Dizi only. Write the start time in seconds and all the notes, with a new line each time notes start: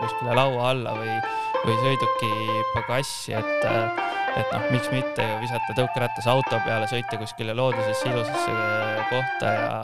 0.04 C6
0.09 A5
0.88 A5
0.95 G5
1.27 A5
1.56 D6
1.61 C6
2.47 C6
3.31 F5
3.38 D5
3.67 F5
3.97 G5
4.03 F5
4.12 G5
4.30 C5
4.51 F5
4.58 D5
5.18 G5
5.27 A5
5.34 G5
5.41 A5
5.49 G5
5.55 A5
5.64 G5
5.72 A5
5.79 G5
5.89 A5
5.98 G5
6.07 A5
6.15 G5
6.22 A5
6.29 G5
6.38 A5
6.48 G5 A5
7.77 C5
8.07 F5
8.11 D5
8.28 G5
8.39 F5
8.83 G5
8.97 A5
9.02 G5
9.44 F5
9.56 D5